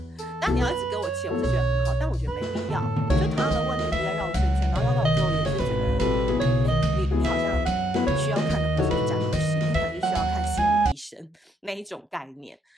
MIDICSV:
0, 0, Header, 1, 7, 480
1, 0, Start_track
1, 0, Tempo, 415512
1, 1657, Time_signature, 4, 2, 24, 8
1, 12612, End_track
2, 0, Start_track
2, 0, Title_t, "Soprano saxophone"
2, 0, Program_c, 0, 64
2, 226, Note_on_c, 0, 69, 78
2, 668, Note_off_c, 0, 69, 0
2, 705, Note_on_c, 0, 71, 86
2, 1147, Note_off_c, 0, 71, 0
2, 1194, Note_on_c, 0, 73, 90
2, 1633, Note_off_c, 0, 73, 0
2, 1652, Note_on_c, 0, 73, 104
2, 2412, Note_off_c, 0, 73, 0
2, 2628, Note_on_c, 0, 71, 68
2, 3069, Note_off_c, 0, 71, 0
2, 3118, Note_on_c, 0, 69, 73
2, 3555, Note_off_c, 0, 69, 0
2, 3580, Note_on_c, 0, 73, 81
2, 3725, Note_off_c, 0, 73, 0
2, 3900, Note_on_c, 0, 75, 98
2, 4492, Note_off_c, 0, 75, 0
2, 4528, Note_on_c, 0, 76, 85
2, 5022, Note_on_c, 0, 78, 80
2, 5039, Note_off_c, 0, 76, 0
2, 5513, Note_on_c, 0, 73, 85
2, 5530, Note_off_c, 0, 78, 0
2, 5828, Note_off_c, 0, 73, 0
2, 5835, Note_on_c, 0, 75, 99
2, 6274, Note_off_c, 0, 75, 0
2, 6303, Note_on_c, 0, 73, 75
2, 6462, Note_on_c, 0, 71, 86
2, 6479, Note_off_c, 0, 73, 0
2, 6915, Note_off_c, 0, 71, 0
2, 6922, Note_on_c, 0, 71, 86
2, 7375, Note_off_c, 0, 71, 0
2, 7394, Note_on_c, 0, 73, 92
2, 7705, Note_off_c, 0, 73, 0
2, 7719, Note_on_c, 0, 75, 97
2, 8083, Note_off_c, 0, 75, 0
2, 8371, Note_on_c, 0, 76, 96
2, 8819, Note_off_c, 0, 76, 0
2, 8842, Note_on_c, 0, 78, 92
2, 9294, Note_off_c, 0, 78, 0
2, 9322, Note_on_c, 0, 73, 95
2, 9670, Note_on_c, 0, 75, 99
2, 9687, Note_off_c, 0, 73, 0
2, 10156, Note_on_c, 0, 73, 78
2, 10173, Note_off_c, 0, 75, 0
2, 10280, Note_off_c, 0, 73, 0
2, 10287, Note_on_c, 0, 71, 85
2, 10780, Note_on_c, 0, 75, 90
2, 10797, Note_off_c, 0, 71, 0
2, 11256, Note_off_c, 0, 75, 0
2, 11262, Note_on_c, 0, 76, 89
2, 11405, Note_off_c, 0, 76, 0
2, 11590, Note_on_c, 0, 78, 108
2, 12225, Note_on_c, 0, 80, 104
2, 12243, Note_off_c, 0, 78, 0
2, 12544, Note_on_c, 0, 78, 109
2, 12562, Note_off_c, 0, 80, 0
2, 12612, Note_off_c, 0, 78, 0
2, 12612, End_track
3, 0, Start_track
3, 0, Title_t, "Grand piano"
3, 0, Program_c, 1, 0
3, 546, Note_on_c, 1, 54, 62
3, 548, Note_on_c, 1, 59, 57
3, 551, Note_on_c, 1, 64, 59
3, 556, Note_on_c, 1, 69, 72
3, 683, Note_off_c, 1, 54, 0
3, 684, Note_off_c, 1, 59, 0
3, 686, Note_off_c, 1, 64, 0
3, 688, Note_off_c, 1, 69, 0
3, 1502, Note_on_c, 1, 54, 61
3, 1506, Note_on_c, 1, 59, 54
3, 1506, Note_on_c, 1, 64, 58
3, 1511, Note_on_c, 1, 69, 72
3, 1642, Note_off_c, 1, 54, 0
3, 1644, Note_off_c, 1, 59, 0
3, 1644, Note_off_c, 1, 64, 0
3, 1646, Note_off_c, 1, 69, 0
3, 3584, Note_on_c, 1, 51, 54
3, 3588, Note_on_c, 1, 57, 49
3, 3590, Note_on_c, 1, 63, 48
3, 3592, Note_on_c, 1, 66, 61
3, 4926, Note_off_c, 1, 51, 0
3, 4928, Note_off_c, 1, 57, 0
3, 4930, Note_off_c, 1, 63, 0
3, 4931, Note_off_c, 1, 66, 0
3, 6936, Note_on_c, 1, 55, 67
3, 6943, Note_on_c, 1, 60, 59
3, 6944, Note_on_c, 1, 65, 58
3, 6945, Note_on_c, 1, 69, 68
3, 7227, Note_off_c, 1, 55, 0
3, 7231, Note_off_c, 1, 60, 0
3, 7231, Note_off_c, 1, 65, 0
3, 7231, Note_off_c, 1, 69, 0
3, 7257, Note_on_c, 1, 54, 65
3, 7261, Note_on_c, 1, 59, 59
3, 7264, Note_on_c, 1, 64, 57
3, 7267, Note_on_c, 1, 68, 69
3, 7673, Note_off_c, 1, 54, 0
3, 7676, Note_off_c, 1, 59, 0
3, 7677, Note_off_c, 1, 64, 0
3, 7678, Note_off_c, 1, 68, 0
3, 8211, Note_on_c, 1, 54, 66
3, 8218, Note_on_c, 1, 59, 59
3, 8221, Note_on_c, 1, 64, 64
3, 8223, Note_on_c, 1, 68, 78
3, 8820, Note_off_c, 1, 54, 0
3, 8823, Note_off_c, 1, 59, 0
3, 8825, Note_off_c, 1, 64, 0
3, 8826, Note_off_c, 1, 68, 0
3, 9178, Note_on_c, 1, 54, 77
3, 9181, Note_on_c, 1, 59, 66
3, 9182, Note_on_c, 1, 64, 72
3, 9187, Note_on_c, 1, 71, 85
3, 9319, Note_off_c, 1, 54, 0
3, 9321, Note_off_c, 1, 59, 0
3, 9321, Note_off_c, 1, 64, 0
3, 9324, Note_off_c, 1, 71, 0
3, 10141, Note_on_c, 1, 52, 70
3, 10145, Note_on_c, 1, 69, 64
3, 10146, Note_on_c, 1, 63, 66
3, 10152, Note_on_c, 1, 66, 84
3, 10744, Note_off_c, 1, 52, 0
3, 10746, Note_off_c, 1, 69, 0
3, 10747, Note_off_c, 1, 63, 0
3, 10750, Note_off_c, 1, 66, 0
3, 12612, End_track
4, 0, Start_track
4, 0, Title_t, "Bass clarinet"
4, 0, Program_c, 2, 71
4, 3085, Note_on_c, 2, 45, 62
4, 3537, Note_off_c, 2, 45, 0
4, 3576, Note_on_c, 2, 49, 68
4, 3721, Note_off_c, 2, 49, 0
4, 3887, Note_on_c, 2, 51, 72
4, 4485, Note_off_c, 2, 51, 0
4, 4525, Note_on_c, 2, 52, 74
4, 5010, Note_on_c, 2, 54, 75
4, 5027, Note_off_c, 2, 52, 0
4, 5497, Note_on_c, 2, 49, 74
4, 5515, Note_off_c, 2, 54, 0
4, 5795, Note_off_c, 2, 49, 0
4, 5802, Note_on_c, 2, 51, 72
4, 6257, Note_off_c, 2, 51, 0
4, 6297, Note_on_c, 2, 49, 71
4, 6451, Note_on_c, 2, 47, 73
4, 6468, Note_off_c, 2, 49, 0
4, 6925, Note_off_c, 2, 47, 0
4, 6932, Note_on_c, 2, 47, 75
4, 7380, Note_off_c, 2, 47, 0
4, 7406, Note_on_c, 2, 49, 76
4, 7711, Note_off_c, 2, 49, 0
4, 7731, Note_on_c, 2, 51, 78
4, 8089, Note_off_c, 2, 51, 0
4, 8365, Note_on_c, 2, 52, 83
4, 8816, Note_off_c, 2, 52, 0
4, 8843, Note_on_c, 2, 54, 85
4, 9295, Note_off_c, 2, 54, 0
4, 9333, Note_on_c, 2, 49, 74
4, 9661, Note_on_c, 2, 51, 80
4, 9679, Note_off_c, 2, 49, 0
4, 10136, Note_on_c, 2, 49, 77
4, 10154, Note_off_c, 2, 51, 0
4, 10280, Note_off_c, 2, 49, 0
4, 10287, Note_on_c, 2, 47, 77
4, 10775, Note_on_c, 2, 51, 81
4, 10792, Note_off_c, 2, 47, 0
4, 11240, Note_off_c, 2, 51, 0
4, 11247, Note_on_c, 2, 52, 82
4, 11394, Note_off_c, 2, 52, 0
4, 11580, Note_on_c, 2, 54, 84
4, 12224, Note_on_c, 2, 56, 88
4, 12241, Note_off_c, 2, 54, 0
4, 12545, Note_on_c, 2, 54, 82
4, 12563, Note_off_c, 2, 56, 0
4, 12612, Note_off_c, 2, 54, 0
4, 12612, End_track
5, 0, Start_track
5, 0, Title_t, "Upright bass"
5, 0, Program_c, 3, 32
5, 0, Note_on_c, 3, 40, 81
5, 492, Note_off_c, 3, 40, 0
5, 539, Note_on_c, 3, 36, 68
5, 684, Note_off_c, 3, 36, 0
5, 697, Note_on_c, 3, 42, 72
5, 1611, Note_off_c, 3, 42, 0
5, 1664, Note_on_c, 3, 35, 83
5, 2574, Note_off_c, 3, 35, 0
5, 2613, Note_on_c, 3, 42, 72
5, 3529, Note_off_c, 3, 42, 0
5, 3577, Note_on_c, 3, 40, 82
5, 4043, Note_off_c, 3, 40, 0
5, 4051, Note_on_c, 3, 39, 89
5, 4519, Note_off_c, 3, 39, 0
5, 4529, Note_on_c, 3, 40, 74
5, 4833, Note_off_c, 3, 40, 0
5, 5018, Note_on_c, 3, 37, 87
5, 5483, Note_off_c, 3, 37, 0
5, 5494, Note_on_c, 3, 35, 82
5, 5961, Note_off_c, 3, 35, 0
5, 5968, Note_on_c, 3, 30, 92
5, 6438, Note_off_c, 3, 30, 0
5, 6460, Note_on_c, 3, 32, 82
5, 6920, Note_off_c, 3, 32, 0
5, 6926, Note_on_c, 3, 33, 85
5, 7397, Note_off_c, 3, 33, 0
5, 7411, Note_on_c, 3, 35, 82
5, 7879, Note_off_c, 3, 35, 0
5, 7888, Note_on_c, 3, 37, 92
5, 8357, Note_off_c, 3, 37, 0
5, 8362, Note_on_c, 3, 39, 80
5, 8834, Note_off_c, 3, 39, 0
5, 8850, Note_on_c, 3, 42, 84
5, 9315, Note_off_c, 3, 42, 0
5, 9322, Note_on_c, 3, 40, 78
5, 9794, Note_off_c, 3, 40, 0
5, 9810, Note_on_c, 3, 39, 90
5, 10277, Note_off_c, 3, 39, 0
5, 10296, Note_on_c, 3, 44, 81
5, 10760, Note_off_c, 3, 44, 0
5, 10779, Note_on_c, 3, 42, 87
5, 11241, Note_off_c, 3, 42, 0
5, 11258, Note_on_c, 3, 40, 83
5, 11721, Note_off_c, 3, 40, 0
5, 11737, Note_on_c, 3, 39, 88
5, 12200, Note_off_c, 3, 39, 0
5, 12212, Note_on_c, 3, 39, 81
5, 12612, Note_off_c, 3, 39, 0
5, 12612, End_track
6, 0, Start_track
6, 0, Title_t, "Muted upright bass strokes"
6, 4854, Note_on_c, 9, 29, 38
6, 4970, Note_off_c, 9, 29, 0
6, 12612, End_track
7, 0, Start_track
7, 0, Title_t, "Drums"
7, 214, Note_on_c, 9, 42, 49
7, 329, Note_off_c, 9, 42, 0
7, 543, Note_on_c, 9, 46, 34
7, 659, Note_off_c, 9, 46, 0
7, 701, Note_on_c, 9, 46, 42
7, 817, Note_off_c, 9, 46, 0
7, 1182, Note_on_c, 9, 42, 48
7, 1297, Note_off_c, 9, 42, 0
7, 1659, Note_on_c, 9, 46, 44
7, 1775, Note_off_c, 9, 46, 0
7, 2139, Note_on_c, 9, 42, 52
7, 2255, Note_off_c, 9, 42, 0
7, 2465, Note_on_c, 9, 46, 33
7, 2581, Note_off_c, 9, 46, 0
7, 2788, Note_on_c, 9, 38, 48
7, 2904, Note_off_c, 9, 38, 0
7, 2948, Note_on_c, 9, 38, 61
7, 3063, Note_off_c, 9, 38, 0
7, 3103, Note_on_c, 9, 47, 56
7, 3218, Note_off_c, 9, 47, 0
7, 3262, Note_on_c, 9, 47, 60
7, 3377, Note_off_c, 9, 47, 0
7, 3424, Note_on_c, 9, 47, 77
7, 3540, Note_off_c, 9, 47, 0
7, 3581, Note_on_c, 9, 36, 76
7, 3583, Note_on_c, 9, 49, 72
7, 3697, Note_off_c, 9, 36, 0
7, 3698, Note_off_c, 9, 49, 0
7, 3899, Note_on_c, 9, 51, 62
7, 3905, Note_on_c, 9, 38, 79
7, 4015, Note_off_c, 9, 51, 0
7, 4021, Note_off_c, 9, 38, 0
7, 4050, Note_on_c, 9, 44, 58
7, 4166, Note_off_c, 9, 44, 0
7, 4377, Note_on_c, 9, 51, 43
7, 4382, Note_on_c, 9, 38, 46
7, 4492, Note_off_c, 9, 51, 0
7, 4498, Note_off_c, 9, 38, 0
7, 4533, Note_on_c, 9, 51, 58
7, 4649, Note_off_c, 9, 51, 0
7, 5016, Note_on_c, 9, 44, 52
7, 5016, Note_on_c, 9, 51, 70
7, 5131, Note_off_c, 9, 44, 0
7, 5131, Note_off_c, 9, 51, 0
7, 5338, Note_on_c, 9, 51, 49
7, 5454, Note_off_c, 9, 51, 0
7, 5492, Note_on_c, 9, 51, 65
7, 5607, Note_off_c, 9, 51, 0
7, 5969, Note_on_c, 9, 44, 61
7, 5969, Note_on_c, 9, 51, 62
7, 6085, Note_off_c, 9, 44, 0
7, 6085, Note_off_c, 9, 51, 0
7, 6138, Note_on_c, 9, 38, 29
7, 6254, Note_off_c, 9, 38, 0
7, 6294, Note_on_c, 9, 51, 44
7, 6299, Note_on_c, 9, 38, 44
7, 6410, Note_off_c, 9, 51, 0
7, 6415, Note_off_c, 9, 38, 0
7, 6449, Note_on_c, 9, 51, 55
7, 6455, Note_on_c, 9, 38, 39
7, 6565, Note_off_c, 9, 51, 0
7, 6571, Note_off_c, 9, 38, 0
7, 6778, Note_on_c, 9, 36, 55
7, 6894, Note_off_c, 9, 36, 0
7, 6927, Note_on_c, 9, 44, 55
7, 6927, Note_on_c, 9, 51, 70
7, 7042, Note_off_c, 9, 44, 0
7, 7042, Note_off_c, 9, 51, 0
7, 7254, Note_on_c, 9, 51, 45
7, 7369, Note_off_c, 9, 51, 0
7, 7409, Note_on_c, 9, 51, 65
7, 7524, Note_off_c, 9, 51, 0
7, 7883, Note_on_c, 9, 44, 55
7, 7883, Note_on_c, 9, 51, 74
7, 7999, Note_off_c, 9, 44, 0
7, 7999, Note_off_c, 9, 51, 0
7, 8369, Note_on_c, 9, 51, 59
7, 8375, Note_on_c, 9, 38, 35
7, 8484, Note_off_c, 9, 51, 0
7, 8490, Note_off_c, 9, 38, 0
7, 8699, Note_on_c, 9, 36, 56
7, 8815, Note_off_c, 9, 36, 0
7, 8852, Note_on_c, 9, 44, 59
7, 8852, Note_on_c, 9, 51, 72
7, 8967, Note_off_c, 9, 44, 0
7, 8967, Note_off_c, 9, 51, 0
7, 9173, Note_on_c, 9, 51, 47
7, 9179, Note_on_c, 9, 38, 53
7, 9289, Note_off_c, 9, 51, 0
7, 9295, Note_off_c, 9, 38, 0
7, 9330, Note_on_c, 9, 51, 64
7, 9446, Note_off_c, 9, 51, 0
7, 9656, Note_on_c, 9, 51, 66
7, 9662, Note_on_c, 9, 38, 79
7, 9771, Note_off_c, 9, 51, 0
7, 9777, Note_off_c, 9, 38, 0
7, 9812, Note_on_c, 9, 44, 58
7, 9927, Note_off_c, 9, 44, 0
7, 10133, Note_on_c, 9, 51, 44
7, 10249, Note_off_c, 9, 51, 0
7, 10291, Note_on_c, 9, 51, 60
7, 10406, Note_off_c, 9, 51, 0
7, 10623, Note_on_c, 9, 38, 36
7, 10739, Note_off_c, 9, 38, 0
7, 10772, Note_on_c, 9, 44, 62
7, 10772, Note_on_c, 9, 51, 71
7, 10887, Note_off_c, 9, 44, 0
7, 10887, Note_off_c, 9, 51, 0
7, 11097, Note_on_c, 9, 51, 48
7, 11103, Note_on_c, 9, 38, 40
7, 11213, Note_off_c, 9, 51, 0
7, 11219, Note_off_c, 9, 38, 0
7, 11254, Note_on_c, 9, 51, 62
7, 11369, Note_off_c, 9, 51, 0
7, 11585, Note_on_c, 9, 38, 37
7, 11700, Note_off_c, 9, 38, 0
7, 11728, Note_on_c, 9, 44, 57
7, 11728, Note_on_c, 9, 51, 70
7, 11844, Note_off_c, 9, 44, 0
7, 11844, Note_off_c, 9, 51, 0
7, 12056, Note_on_c, 9, 51, 44
7, 12171, Note_off_c, 9, 51, 0
7, 12214, Note_on_c, 9, 51, 58
7, 12330, Note_off_c, 9, 51, 0
7, 12539, Note_on_c, 9, 36, 82
7, 12540, Note_on_c, 9, 49, 74
7, 12612, Note_off_c, 9, 36, 0
7, 12612, Note_off_c, 9, 49, 0
7, 12612, End_track
0, 0, End_of_file